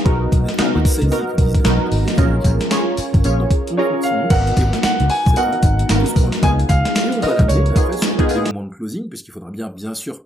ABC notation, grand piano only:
X:1
M:4/4
L:1/8
Q:"Swing 16ths" 1/4=113
K:G#dor
V:1 name="Grand piano"
z8 | z6 c e | f2 f g f4 | g e2 d c3 z |]